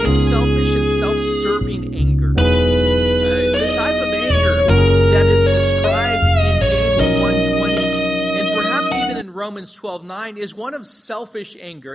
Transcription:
0.03 tine electric piano G#3 B3 C#4, lead electric guitar G#4
0.07 fingered electric bass C#2, tine electric piano D#4 F4
1.61 fingered electric bass B1
1.99 fingered electric bass C#2
2.35 fingered electric bass E1, tine electric piano F#3 B3 D#4 E4, lead electric guitar B4
2.41 tine electric piano G#4
3.54 lead electric guitar D#5
4.30 fingered electric bass E1
4.35 lead electric guitar C#5
4.66 fingered electric bass F#1, tine electric piano F#3 A#3 C#4, lead electric guitar A#4
4.70 tine electric piano F4 F#4
4.78 tine electric piano G#4
5.46 lead electric guitar C#5
5.84 lead electric guitar F5
6.22 fingered electric bass F1
6.41 lead electric guitar D#5
6.61 fingered electric bass A#1, lead electric guitar C#5
6.96 tine electric piano F#3 C#4 D#4
7.00 fingered electric bass B1, tine electric piano F3 A#4, lead electric guitar D#5
7.77 lead electric guitar D#5
8.92 fingered electric bass C#2, lead electric guitar F#5

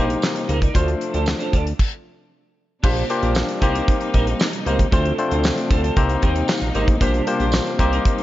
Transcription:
Already playing: analog synth bass A#1, string section C3 G3 A#3 D#4, tine electric piano A#3 D#4 G4 C5, clean electric guitar D#4
0.09 muted clean electric guitar stroke, closed hi-hat
0.22 snare, clap, tambourine
0.35 muted clean electric guitar stroke, closed hi-hat
0.48 analog synth bass C#2, clean electric guitar D#4 A#4 C5, closed hi-hat
0.61 clean electric guitar D#4 A#4 D5, kick, closed hi-hat
0.74 analog synth bass D2, string section F3 A3 D4, tine electric piano A3 D4 F4 C5, clean electric guitar F4 A4 C5, kick, closed hi-hat
0.87 muted clean electric guitar stroke, closed hi-hat
1.00 muted clean electric guitar stroke, closed hi-hat
1.13 analog synth bass D2, clean electric guitar F4 A4 C5, closed hi-hat
1.26 muted clean electric guitar stroke, snare, clap, tambourine
1.39 clean electric guitar F4 A4 C5, closed hi-hat
1.52 analog synth bass D2, clean electric guitar F4 A4 D5, kick, closed hi-hat
1.65 muted clean electric guitar stroke, closed hi-hat
1.79 kick, crash
2.83 analog synth bass A#1, string section C3 G3 A#3 D4, tine electric piano A#3 D4 F4 G4 C5, clean electric guitar D4 G4 C5, kick, crash
2.97 closed hi-hat
3.09 tine electric piano A#3 D4 F4 G4 C5, muted clean electric guitar stroke, closed hi-hat
3.22 analog synth bass A#1, clean electric guitar D4 G4 C5, closed hi-hat
3.35 snare, clap, tambourine
3.48 muted clean electric guitar stroke, closed hi-hat
3.61 analog synth bass C2, tine electric piano A#3 C4 D#4 G4 C5, clean electric guitar D#4 A#4 C5, string section D#4, kick, closed hi-hat
3.74 clean electric guitar D#4 A#4 C5, closed hi-hat
3.88 kick, closed hi-hat
4.01 muted clean electric guitar stroke, closed hi-hat
4.13 analog synth bass A#1, clean electric guitar D#4 A#4 C5, kick, closed hi-hat
4.27 muted clean electric guitar stroke, closed hi-hat
4.40 snare, clap, tambourine
4.53 muted clean electric guitar stroke, closed hi-hat
4.66 analog synth bass C#2, tine electric piano A#3 C4 D#4 G4 C5, clean electric guitar D#4 A#4 C5, closed hi-hat
4.79 muted clean electric guitar stroke, kick, closed hi-hat
4.91 analog synth bass D2, string section F3 A3 D4, tine electric piano A3 C4 D4 F4 C5, clean electric guitar F4 A4 C5, kick, closed hi-hat
5.05 closed hi-hat
5.18 tine electric piano A3 C4 D4 F4 C5, muted clean electric guitar stroke, closed hi-hat
5.31 analog synth bass D2, clean electric guitar F4 A4 C5, closed hi-hat
5.44 snare, clap, tambourine
5.57 muted clean electric guitar stroke, closed hi-hat
5.70 analog synth bass D2, clean electric guitar F4 A4 C5, tine electric piano A5, kick, closed hi-hat
5.83 clean electric guitar F4 A4 C5, closed hi-hat
5.96 analog synth bass C2, string section G3 A#3 D#4, tine electric piano A#3 C4 D#4 G4 C5 A#5, kick, closed hi-hat
6.09 muted clean electric guitar stroke, closed hi-hat
6.22 analog synth bass D#2, clean electric guitar D#4 A#4 C5, tine electric piano G5, kick, closed hi-hat
6.35 muted clean electric guitar stroke, closed hi-hat
6.48 tine electric piano F5, snare, clap, tambourine
6.61 analog synth bass A#1, muted clean electric guitar stroke, closed hi-hat
6.74 analog synth bass G#1, tine electric piano A#3 C4 D#4 G4 C5 D#5, clean electric guitar D#4 A#4 C5, closed hi-hat
6.87 analog synth bass A1, muted clean electric guitar stroke, kick, closed hi-hat
7.00 analog synth bass A#1, tine electric piano A#3 D4 F4 G4 C5, clean electric guitar D4 G4 C5, string section D4, kick, closed hi-hat
7.14 closed hi-hat
7.27 tine electric piano A#3 D4 F4 G4 C5, muted clean electric guitar stroke, closed hi-hat
7.39 analog synth bass A#1, clean electric guitar D4 G4 C5, closed hi-hat
7.52 muted clean electric guitar stroke, snare, clap, tambourine
7.66 muted clean electric guitar stroke, closed hi-hat
7.79 analog synth bass C2, tine electric piano A#3 C4 D#4 G4 C5, clean electric guitar D#4 A#4 C5, string section D#4, kick, closed hi-hat
7.92 clean electric guitar D#4 A#4 C5, closed hi-hat
8.05 kick, closed hi-hat
8.18 muted clean electric guitar stroke, closed hi-hat

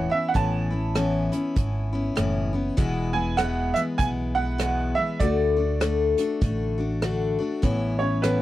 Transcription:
Already playing: steel-string acoustic guitar A2 E3 B3, upright piano F#5
0.10 steel-string acoustic guitar B3 C#4 E4, upright piano E5
0.28 upright piano F#5
0.34 upright bass A1, steel-string acoustic guitar A2 E3 B3 C#4 E4, upright piano A5, kick, closed hi-hat
0.70 steel-string acoustic guitar B3 C#4 E4
0.95 steel-string acoustic guitar A2 E3 B3 C#4 E4, cross-stick, closed hi-hat
1.32 steel-string acoustic guitar B3 C#4 E4, closed hi-hat
1.56 upright bass G#1, steel-string acoustic guitar E3 B3 C#4 E4, kick, closed hi-hat
1.93 steel-string acoustic guitar B3 C#4 E4
2.16 upright bass F#1, steel-string acoustic guitar A2 E3 B3 C#4 E4, cross-stick, closed hi-hat
2.53 steel-string acoustic guitar B3 C#4 E4
2.77 upright bass E1, steel-string acoustic guitar E2 B2 E3 G#3 B3 E4, kick, closed hi-hat
3.13 steel-string acoustic guitar E3 G#3 B3 E4, upright piano G#5
3.37 steel-string acoustic guitar E2 B2 E3 G#3 B3 E4, upright piano F#5, cross-stick, closed hi-hat
3.74 steel-string acoustic guitar E3 G#3 B3 E4, upright piano E5, closed hi-hat
3.98 upright bass B1, steel-string acoustic guitar E3 G#3 B3 E4, upright piano G#5, kick, closed hi-hat
4.35 steel-string acoustic guitar E3 G#3 B3 E4, upright piano F#5
4.58 steel-string acoustic guitar E2 B2 E3 G#3 B3 E4, cross-stick, closed hi-hat
4.95 steel-string acoustic guitar G#3 B3 E4, upright piano E5
4.99 steel-string acoustic guitar E3
5.20 upright bass D2, steel-string acoustic guitar D3 A3 D4 F#4, upright piano D5, kick, closed hi-hat
5.57 steel-string acoustic guitar A3 D4 F#4
5.80 steel-string acoustic guitar D3 A3 D4 F#4, cross-stick, closed hi-hat
6.18 steel-string acoustic guitar A3 D4 F#4, closed hi-hat
6.41 upright bass A1, steel-string acoustic guitar D3 A3 D4 F#4, kick, closed hi-hat
6.78 steel-string acoustic guitar A3 D4 F#4
7.02 steel-string acoustic guitar D3 A3 D4 F#4, cross-stick, closed hi-hat
7.39 steel-string acoustic guitar A3 D4 F#4
7.62 upright bass A1, steel-string acoustic guitar A2 E3 B3 C#4 E4, kick, closed hi-hat
7.99 steel-string acoustic guitar B3 C#4 E4, upright piano C#5
8.22 steel-string acoustic guitar A2 E3 B3 C#4 E4, upright piano B4, cross-stick, closed hi-hat

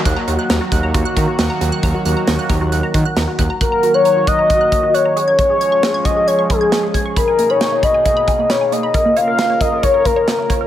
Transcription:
0.05 analog synth bass D#2, analog synth pad D#3 F#3 A#3 F#4, synth arpeggio sound F#6, kick, closed hi-hat
0.16 synth arpeggio sound A#5
0.28 analog synth bass D#2, synth arpeggio sound F#4, closed hi-hat
0.39 synth arpeggio sound F#6
0.50 analog synth bass D#2, synth arpeggio sound A#5, snare, closed hi-hat
0.61 synth arpeggio sound F#4
0.72 analog synth bass D#2, synth arpeggio sound F#6, kick, closed hi-hat
0.83 analog synth bass D#2, synth arpeggio sound A#5
0.94 analog synth bass D#2, synth arpeggio sound F#4, kick, closed hi-hat
1.05 synth arpeggio sound F#6
1.17 analog synth bass D#3, synth arpeggio sound A#5, kick, closed hi-hat
1.28 synth arpeggio sound F#4
1.39 analog synth bass D#2, synth arpeggio sound F#6, snare, closed hi-hat
1.50 synth arpeggio sound A#5
1.61 analog synth bass D#2, synth arpeggio sound F#4, closed hi-hat
1.72 synth arpeggio sound F#6
1.83 analog synth bass D#2, synth arpeggio sound A#5, kick, closed hi-hat
1.95 synth arpeggio sound F#4
2.05 analog synth bass D#2, synth arpeggio sound F#6, closed hi-hat
2.17 synth arpeggio sound A#5
2.27 analog synth bass D#2, synth arpeggio sound F#4, snare, closed hi-hat
2.39 synth arpeggio sound F#6
2.50 analog synth bass D#2, synth arpeggio sound A#5, kick, closed hi-hat
2.61 analog synth bass D#2, synth arpeggio sound F#4
2.72 analog synth bass D#2, synth arpeggio sound F#6, closed hi-hat
2.83 synth arpeggio sound A#5
2.94 analog synth bass D#3, synth arpeggio sound F#4, kick, closed hi-hat
3.05 synth arpeggio sound F#6
3.16 analog synth bass D#2, synth arpeggio sound A#5, snare, closed hi-hat
3.28 synth arpeggio sound F#4
3.39 analog synth bass D#2, synth arpeggio sound F#6, kick, closed hi-hat
3.50 synth arpeggio sound A#5
3.61 analog synth pad D#3 F#3 A#3 F#4, soft synth lead A#4, synth arpeggio sound F#6, kick, closed hi-hat
3.72 synth arpeggio sound A#5
3.83 synth arpeggio sound F#4, closed hi-hat
3.94 soft synth lead C#5, synth arpeggio sound F#6
4.05 synth arpeggio sound A#5, closed hi-hat
4.17 synth arpeggio sound F#4
4.27 soft synth lead D#5, synth arpeggio sound F#6, kick, closed hi-hat
4.39 synth arpeggio sound A#5
4.50 synth arpeggio sound F#4, kick, closed hi-hat
4.61 synth arpeggio sound F#6
4.72 synth arpeggio sound A#5, kick, closed hi-hat
4.83 synth arpeggio sound F#4
4.94 soft synth lead C#5, synth arpeggio sound F#6, closed hi-hat
5.05 synth arpeggio sound A#5
5.16 analog synth pad F3 G#3 C#4 G#4, synth arpeggio sound G#4, closed hi-hat
5.28 synth arpeggio sound G#6
5.38 soft synth lead C#5, synth arpeggio sound C#6, kick, closed hi-hat
5.50 synth arpeggio sound G#4
5.61 synth arpeggio sound G#6, closed hi-hat
5.72 synth arpeggio sound C#6
5.83 synth arpeggio sound G#4, snare, closed hi-hat
5.94 synth arpeggio sound G#6
6.05 soft synth lead D#5, synth arpeggio sound C#6, kick, closed hi-hat
6.16 synth arpeggio sound G#4
6.27 soft synth lead C#5, synth arpeggio sound G#6, closed hi-hat
6.39 synth arpeggio sound C#6
6.50 synth arpeggio sound G#4, soft synth lead G#4, kick, closed hi-hat
6.61 synth arpeggio sound G#6
6.72 synth arpeggio sound C#6, snare, closed hi-hat
6.83 synth arpeggio sound G#4
6.94 synth arpeggio sound G#6, kick, closed hi-hat
7.06 synth arpeggio sound C#6
7.16 analog synth pad B2 A#3 D#4, soft synth lead A#4, synth arpeggio sound B5, kick, closed hi-hat
7.28 synth arpeggio sound G#5
7.39 synth arpeggio sound A#3, closed hi-hat
7.50 soft synth lead C#5, synth arpeggio sound B5
7.61 synth arpeggio sound G#5, snare, closed hi-hat
7.72 synth arpeggio sound A#3
7.83 soft synth lead D#5, synth arpeggio sound B5, kick, closed hi-hat
7.94 synth arpeggio sound G#5
8.05 synth arpeggio sound A#3, kick, closed hi-hat
8.17 synth arpeggio sound B5
8.28 synth arpeggio sound G#5, kick, closed hi-hat
8.39 synth arpeggio sound A#3
8.50 soft synth lead C#5, synth arpeggio sound B5, snare, closed hi-hat
8.61 synth arpeggio sound G#5
8.72 synth arpeggio sound A#3, soft synth lead D#5, closed hi-hat
8.83 synth arpeggio sound B5
8.94 analog synth pad C#3 F4 A#4, synth arpeggio sound A#4, kick, closed hi-hat
9.05 synth arpeggio sound A#3
9.17 synth arpeggio sound C#5, soft synth lead F5, closed hi-hat
9.28 synth arpeggio sound A#4
9.38 synth arpeggio sound A#3, snare, closed hi-hat
9.50 synth arpeggio sound C#5
9.61 synth arpeggio sound A#4, soft synth lead D#5, kick, closed hi-hat
9.72 synth arpeggio sound A#3
9.83 synth arpeggio sound C#5, soft synth lead C#5, kick, closed hi-hat
9.94 synth arpeggio sound A#4
10.05 synth arpeggio sound A#3, soft synth lead A#4, kick, closed hi-hat
10.16 synth arpeggio sound C#5
10.27 synth arpeggio sound A#4, snare, closed hi-hat
10.39 synth arpeggio sound A#3
10.50 synth arpeggio sound C#5, kick, closed hi-hat
10.61 synth arpeggio sound A#4

